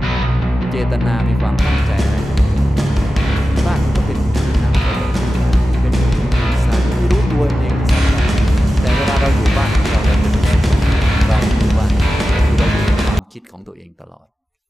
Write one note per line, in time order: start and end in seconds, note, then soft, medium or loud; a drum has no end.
0.01 0.17 B1 medium
0.01 0.20 B2 medium
0.01 0.21 F#3 medium
0.01 0.21 B3 loud
0.21 0.37 B1 medium
0.21 0.40 B2 medium
0.21 0.40 F#3 medium
0.41 0.57 B1 medium
0.41 0.59 B2 medium
0.41 0.59 F#3 medium
0.60 0.76 B1 medium
0.60 0.79 B2 medium
0.60 0.79 F#3 medium
0.80 0.96 B1 medium
0.80 0.99 B2 medium
0.80 0.99 F#3 medium
1.00 1.16 B1 medium
1.00 1.18 B2 medium
1.00 1.18 F#3 medium
1.19 1.36 B1 medium
1.19 1.37 B2 medium
1.19 1.38 F#3 medium
1.39 1.55 C2 medium
1.39 1.58 B2 medium
1.39 1.58 F#3 medium
1.58 1.75 C#1 medium
1.58 1.77 C#2 medium
1.58 1.78 G#2 medium
1.58 1.78 C#3 medium
1.58 kick medium
1.58 open hi-hat medium
1.77 1.94 C#1 medium
1.77 1.97 C#2 soft
1.77 1.97 G#2 medium
1.77 open hi-hat soft
1.98 2.14 C#1 medium
1.98 2.17 C#2 medium
1.98 2.17 G#2 medium
1.98 snare medium
1.98 open hi-hat medium
2.17 2.34 C#1 medium
2.17 2.36 C#2 medium
2.17 2.36 G#2 medium
2.17 open hi-hat soft
2.37 2.54 C#1 medium
2.37 2.55 C#2 medium
2.37 2.56 G#2 medium
2.37 kick loud
2.37 open hi-hat medium
2.56 2.73 C#1 medium
2.56 2.75 C#2 medium
2.56 2.75 G#2 medium
2.56 open hi-hat soft
2.76 2.93 C#1 medium
2.76 2.95 C#2 medium
2.76 2.95 G#2 medium
2.76 snare loud
2.76 open hi-hat medium
2.96 3.13 G#1 medium
2.96 3.15 C#2 medium
2.96 3.15 G#2 medium
2.96 kick medium
2.96 snare soft
2.96 open hi-hat soft
3.16 3.32 C#1 medium
3.16 3.35 C#2 medium
3.16 3.35 G#2 medium
3.16 3.36 C#3 medium
3.16 kick medium
3.16 open hi-hat medium
3.35 3.52 C#1 medium
3.35 3.54 C#2 medium
3.35 3.54 G#2 medium
3.35 open hi-hat medium
3.55 3.72 C#1 medium
3.55 3.74 C#2 medium
3.55 3.74 G#2 medium
3.55 snare medium
3.55 open hi-hat medium
3.67 snare soft
3.75 3.92 C#1 medium
3.75 3.94 C#2 medium
3.75 3.94 G#2 medium
3.75 open hi-hat medium
3.95 4.11 C#1 medium
3.95 4.13 C#2 medium
3.95 4.13 G#2 medium
3.95 kick medium
3.95 open hi-hat medium
4.15 4.31 C#1 medium
4.15 4.33 C#2 medium
4.15 4.33 G#2 medium
4.15 open hi-hat medium
4.34 4.51 C#1 medium
4.34 4.52 C#2 medium
4.34 4.53 G#2 medium
4.34 snare medium
4.34 open hi-hat medium
4.54 4.71 C#1 medium
4.54 4.72 C#2 medium
4.54 4.73 G#2 medium
4.54 kick medium
4.54 snare soft
4.54 open hi-hat soft
4.73 4.91 B1 medium
4.73 4.92 B2 medium
4.73 4.93 F#3 medium
4.73 4.93 B3 loud
4.73 kick loud
4.73 open hi-hat medium
4.93 5.11 B1 medium
4.93 5.12 B2 medium
4.93 5.12 F#3 medium
4.93 open hi-hat soft
5.14 5.30 B1 medium
5.14 5.32 B2 medium
5.14 5.32 F#3 medium
5.14 snare medium
5.14 open hi-hat medium
5.25 snare soft
5.33 5.49 B1 medium
5.33 5.52 B2 medium
5.33 5.52 F#3 medium
5.33 open hi-hat soft
5.53 5.69 B1 medium
5.53 5.72 B2 medium
5.53 5.72 F#3 medium
5.53 kick medium
5.53 open hi-hat medium
5.73 5.89 B1 medium
5.73 5.91 B2 medium
5.73 5.92 F#3 medium
5.73 open hi-hat soft
5.92 6.09 B1 medium
5.92 6.11 B2 medium
5.92 6.11 F#3 medium
5.92 snare medium
5.92 open hi-hat medium
6.12 6.28 F#1 medium
6.12 6.31 B2 medium
6.12 6.31 F#3 medium
6.12 kick medium
6.12 snare soft
6.12 open hi-hat soft
6.31 6.48 B1 medium
6.31 6.51 B2 medium
6.31 6.51 F#3 medium
6.31 6.52 B3 medium
6.31 kick medium
6.31 open hi-hat medium
6.51 6.67 B1 medium
6.51 6.70 B2 medium
6.51 6.70 F#3 medium
6.51 open hi-hat medium
6.71 6.87 B1 medium
6.71 6.90 B2 medium
6.71 6.90 F#3 medium
6.71 snare medium
6.71 open hi-hat medium
6.91 7.07 B1 medium
6.91 7.09 B2 medium
6.91 7.09 F#3 medium
6.91 open hi-hat medium
7.11 7.27 B1 medium
7.11 7.29 B2 medium
7.11 7.29 F#3 medium
7.11 kick medium
7.11 snare medium
7.30 7.46 B1 medium
7.30 7.48 B2 medium
7.30 7.48 F#3 medium
7.48 7.65 B1 medium
7.48 7.68 B2 medium
7.48 7.68 F#3 medium
7.48 mid tom medium
7.68 7.85 B1 medium
7.68 7.88 B2 medium
7.68 7.88 F#3 medium
7.68 floor tom medium
7.89 8.07 C#1 loud
7.89 8.08 C#2 medium
7.89 8.08 G#2 medium
7.89 8.09 C#3 loud
7.89 kick loud
7.89 crash loud
8.00 snare soft
8.08 8.18 C#1 medium
8.08 8.17 C#2 medium
8.08 8.18 G#2 medium
8.08 kick medium
8.08 open hi-hat medium
8.18 8.28 B1 medium
8.18 8.27 B2 medium
8.18 8.28 F#3 loud
8.18 kick medium
8.28 8.37 C#1 medium
8.28 8.37 C#2 medium
8.28 8.37 G#2 medium
8.28 snare medium
8.28 open hi-hat medium
8.38 8.47 C#1 medium
8.38 8.47 C#2 medium
8.38 8.47 G#2 medium
8.38 kick loud
8.48 8.57 C#1 medium
8.48 8.57 C#2 medium
8.48 8.58 G#2 medium
8.48 kick medium
8.48 open hi-hat medium
8.58 8.76 C#1 medium
8.58 8.74 C#2 medium
8.58 8.74 G#2 medium
8.58 kick medium
8.67 open hi-hat medium
8.77 8.86 C#1 medium
8.77 8.87 C#2 medium
8.77 8.88 G#2 medium
8.77 kick medium
8.87 9.14 G1 medium
8.87 9.16 G2 medium
8.87 9.17 D3 medium
8.87 9.17 G3 loud
8.87 kick medium
8.87 open hi-hat medium
9.07 snare loud
9.07 open hi-hat medium
9.16 9.26 C#1 medium
9.16 9.25 C#2 medium
9.16 9.26 G#2 medium
9.16 kick loud
9.26 9.45 C#1 medium
9.26 9.42 C#2 medium
9.26 9.42 G#2 medium
9.26 kick medium
9.26 open hi-hat medium
9.45 9.73 G#1 medium
9.45 9.73 G#2 medium
9.45 9.74 D#3 medium
9.45 9.75 G#3 loud
9.45 kick loud
9.45 open hi-hat medium
9.57 snare soft
9.65 open hi-hat medium
9.74 9.83 C#1 medium
9.74 9.84 C#2 medium
9.74 9.84 G#2 medium
9.74 kick medium
9.84 9.93 G1 loud
9.84 9.94 G2 loud
9.84 9.94 D3 loud
9.84 snare loud
9.84 open hi-hat medium
9.94 10.04 C#1 medium
9.94 10.03 C#2 medium
9.94 10.04 G#2 medium
9.94 kick medium
10.04 10.13 C#1 medium
10.04 10.13 C#2 loud
10.04 10.13 G#2 loud
10.04 kick medium
10.04 open hi-hat medium
10.14 10.32 C#1 medium
10.14 10.30 C#2 medium
10.14 10.30 G#2 medium
10.14 kick medium
10.24 open hi-hat medium
10.33 10.43 C#1 medium
10.33 10.43 C#2 medium
10.33 10.44 G#2 medium
10.33 kick medium
10.43 10.53 E1 medium
10.43 10.52 E2 medium
10.43 10.52 B2 medium
10.43 kick medium
10.43 open hi-hat medium
10.52 10.71 C#1 medium
10.52 10.69 C#2 medium
10.52 10.69 G#2 medium
10.52 kick medium
10.63 snare loud
10.63 open hi-hat medium
10.72 10.81 C#1 medium
10.72 10.80 C#2 medium
10.72 10.81 G#2 medium
10.72 kick medium
10.81 10.92 C#1 loud
10.81 10.91 C#2 medium
10.81 10.90 G#2 medium
10.81 kick medium
10.81 open hi-hat medium
10.91 11.01 G#1 loud
10.91 11.00 G#2 medium
10.91 11.01 D#3 medium
10.91 kick medium
11.01 11.20 C#1 loud
11.01 11.20 C#2 loud
11.01 11.21 G#2 loud
11.01 11.21 C#3 loud
11.01 kick loud
11.01 open hi-hat medium
11.21 11.31 C#1 medium
11.21 11.31 C#2 medium
11.21 11.32 G#2 medium
11.21 kick loud
11.21 open hi-hat medium
11.31 11.41 B1 medium
11.31 11.40 B2 medium
11.31 11.41 F#3 medium
11.31 kick medium
11.41 11.50 C#1 medium
11.41 11.50 C#2 medium
11.41 11.50 G#2 loud
11.41 snare loud
11.41 open hi-hat medium
11.51 11.60 C#1 medium
11.51 11.59 C#2 medium
11.51 11.60 G#2 medium
11.51 kick medium
11.60 11.70 C#1 medium
11.60 11.69 C#2 medium
11.60 11.69 G#2 medium
11.60 kick loud
11.60 snare soft
11.60 open hi-hat medium
11.70 11.89 C#1 medium
11.70 11.86 C#2 medium
11.70 11.86 G#2 medium
11.70 kick medium
11.80 open hi-hat medium
11.90 11.99 C#1 medium
11.90 12.00 C#2 medium
11.90 12.01 G#2 medium
11.90 kick medium
12.00 12.27 G1 medium
12.00 12.29 G2 medium
12.00 12.29 D3 medium
12.00 12.30 G3 medium
12.00 kick medium
12.00 open hi-hat medium
12.19 snare loud
12.19 open hi-hat medium
12.29 12.38 C#1 loud
12.29 12.38 C#2 medium
12.29 12.38 G#2 loud
12.29 kick loud
12.39 12.57 C#1 medium
12.39 12.55 C#2 medium
12.39 12.55 G#2 medium
12.39 kick medium
12.39 open hi-hat medium
12.58 12.86 G#1 loud
12.58 12.87 G#2 medium
12.58 12.88 D#3 medium
12.58 12.88 G#3 loud
12.58 kick loud
12.58 open hi-hat medium
12.79 open hi-hat medium
12.88 12.96 C#1 medium
12.88 12.96 C#2 medium
12.88 12.97 G#2 medium
12.88 kick loud
12.97 13.06 G1 medium
12.97 13.07 G2 loud
12.97 13.07 D3 loud
12.97 snare loud
12.97 open hi-hat medium
13.07 13.16 C#1 medium
13.07 13.16 C#2 medium
13.07 13.17 G#2 medium
13.07 kick medium